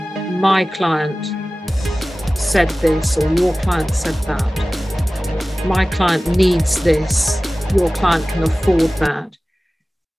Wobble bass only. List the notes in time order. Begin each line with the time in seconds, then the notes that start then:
1.68 G#1
2.53 G#1
3.04 G#1
3.88 G#1
4.39 G#1
5.24 G#1
5.75 G#1
6.26 G#1
6.77 G#1
7.11 G#1
7.95 G#1
8.46 G#1